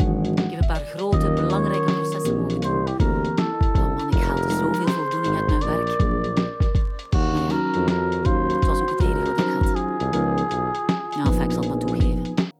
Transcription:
Already playing: D#3 F#3
0.00 G#1 E3 G#3 D4 F#4 F#5, kick, closed hi-hat
0.25 closed hi-hat
0.37 F#5, snare, closed hi-hat
0.61 E5, kick, closed hi-hat
0.75 D5, closed hi-hat
0.99 closed hi-hat
1.13 D#2 D#3 F#3 C#4 F4 A#4 D#5, kick, closed hi-hat
1.37 closed hi-hat
1.50 A#4 C#5, closed hi-hat
1.74 closed hi-hat
1.88 snare, closed hi-hat
2.12 closed hi-hat
2.25 A#1 E3 A#3 C4 G4, closed hi-hat
2.50 closed hi-hat
2.62 C2 G4 C5, closed hi-hat
2.87 E4 G4, closed hi-hat
3.00 D2 E3 A#3 C4 G4 A#4, kick, closed hi-hat
3.25 closed hi-hat
3.37 E4 A4, snare, closed hi-hat
3.61 kick, closed hi-hat
3.75 C2, kick, closed hi-hat
3.99 closed hi-hat
4.11 F1 G4 A#4, kick, closed hi-hat
4.37 closed hi-hat
4.49 F3 G#3 D#4 G4, closed hi-hat
4.74 closed hi-hat
4.86 G#4 C5, snare, closed hi-hat
5.11 closed hi-hat
5.24 G#1, closed hi-hat
5.48 kick, closed hi-hat
5.61 A#1 A#4 D5, closed hi-hat
5.87 closed hi-hat
5.99 A#1 F#3 A#3 D4 G#4, kick, closed hi-hat
6.24 closed hi-hat
6.37 snare, closed hi-hat
6.60 kick, snare, closed hi-hat
6.75 kick, closed hi-hat
6.99 closed hi-hat
7.12 D#2 D#4 F#4, kick, closed hi-hat, crash
7.37 closed hi-hat
7.49 F#3 C#4 D#4 F#4 A#4, closed hi-hat
7.74 F2, closed hi-hat
7.87 F#4 A#4, snare, closed hi-hat
8.12 closed hi-hat
8.25 D#2 F#3 C#4 D#4 F#4 C5 F5, kick, closed hi-hat
8.50 closed hi-hat
8.62 kick, closed hi-hat
8.88 closed hi-hat
8.99 C#2 F#4 A#4, kick, closed hi-hat
9.26 closed hi-hat
9.37 F#3 C#4 D#4 C5, snare, closed hi-hat
9.61 kick, closed hi-hat
9.75 F4 G#4, closed hi-hat
10.00 C2, closed hi-hat
10.12 C#2 F3 B3 D#4 A#4, closed hi-hat
10.38 closed hi-hat
10.51 B1, closed hi-hat
10.75 closed hi-hat
10.89 snare, closed hi-hat
11.12 closed hi-hat
11.24 A#1 F3 B3 D#4 B4, kick, closed hi-hat
11.50 closed hi-hat
11.63 closed hi-hat
11.88 closed hi-hat
12.00 kick, closed hi-hat
12.25 closed hi-hat
12.37 snare, closed hi-hat

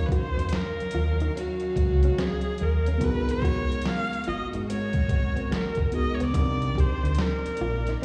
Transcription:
Already playing: D#3 F#3 C#4 D#4 F#4 A#4 F5
0.06 B4, kick
0.12 F#4 C5, closed hi-hat
0.37 F2, closed hi-hat
0.49 snare, closed hi-hat
0.54 A#4, muted nylon-string guitar stroke
0.79 muted fingered electric bass stroke, closed hi-hat
0.91 D#2 F4, closed hi-hat
1.20 D#4, closed hi-hat
1.37 C#4 F#4, closed hi-hat
1.60 closed hi-hat
1.76 C#2, muted nylon-string guitar stroke, kick, closed hi-hat
2.03 C#4, closed hi-hat
2.18 C4 G#4, snare, closed hi-hat
2.41 closed hi-hat
2.58 D#2, muted nylon-string guitar stroke, closed hi-hat
2.62 A#4
2.86 C#4, closed hi-hat
2.98 G#1 B2 G#3 B3 D#4 F#4 A#4, kick, closed hi-hat
3.03 G#4 A#4 B4
3.29 C#5, closed hi-hat
3.42 F#4, kick, closed hi-hat
3.72 closed hi-hat
3.82 snare, closed hi-hat
3.87 F5, muted nylon-string guitar stroke
4.13 closed hi-hat
4.24 G#1 F4, closed hi-hat
4.28 D#5
4.53 G#2 D#4, closed hi-hat
4.70 C4 C#5, closed hi-hat
4.93 kick, closed hi-hat
5.09 G#1, muted nylon-string guitar stroke, kick, closed hi-hat
5.36 C4, closed hi-hat
5.51 A#3 A#4, muted fingered electric bass stroke, snare, closed hi-hat
5.75 G#1, kick, closed hi-hat
5.92 B3 D#4 F#4 G#4 A#4, muted nylon-string guitar stroke, closed hi-hat
5.96 D#5
6.14 C#5
6.20 C#2 B3 D5, closed hi-hat
6.31 C2 D#3 C4 D4 D#4 D5, kick, closed hi-hat
6.36 C3 G4 A#4
6.62 closed hi-hat
6.75 G4, kick, closed hi-hat
6.80 C5
7.03 D2, closed hi-hat
7.15 snare, closed hi-hat
7.20 A#4, muted nylon-string guitar stroke
7.45 muted fingered electric bass stroke, closed hi-hat
7.57 A#1, closed hi-hat
7.61 F4
7.87 D#4, snare, closed hi-hat

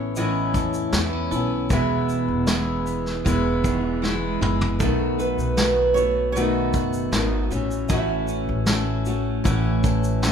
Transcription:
Already playing: A1 E3 B3 C#4 E4 A4 C#5
0.16 A2 E3 B3 C#4 E4 D#5, shaker
0.54 E2 A4, kick, shaker
0.74 shaker
0.92 E2 E3 B3 C#4 E4, snare, shaker
1.13 C#4
1.31 B1 B3 C#4 E4 A4, shaker
1.70 E1 E2 B2 E3 G#3 B3 E4 G#4 E5, kick, shaker
2.09 E4, shaker
2.28 E1
2.47 E3 G#3 B3 E4 G#4, snare, shaker
2.87 B3, shaker
3.06 snare
3.24 E1 E2 B2 E3 G#3 B3 E4, kick, shaker
3.64 D#3 G#4, kick, shaker
3.84 E3
4.02 E3 F#3 G#3 B3 E4, snare
4.22 G#3
4.41 F#1 E3 G#3 B3 E4 G#4, mid tom
4.61 floor tom
4.80 B1 B2 D#3 F#3 A3 B3 F#4 A4, kick, shaker
5.19 D#4 B4, shaker
5.38 B1, shaker
5.57 D#3 A3 B3 F#4, snare, shaker
5.94 A3 B3 F#4 C#5, shaker
5.99 A3
6.32 B2 D#3 D#4 D#5, shaker
6.36 A3 B3 F#4
6.74 F#1 F#4, kick, shaker
6.93 shaker
7.12 G#1 D#3 A3 B3 D#4, snare, shaker
7.16 F#4
7.50 A1 E3 A3 C#4 F#4, shaker
7.71 shaker
7.89 A1 A2 E3 A3 C#4 F#4 A4 E5, kick, shaker
8.28 C#4, shaker
8.49 A1
8.66 E3 A3 C#4 F#4 A4, snare, shaker
9.06 A3 C#4 F#4, shaker
9.44 A1 A2 E3 A3 C#4 F#4, kick, shaker
9.84 A4, kick, shaker
10.04 shaker
10.22 E3 A3 C#4, snare, shaker
10.26 F#4

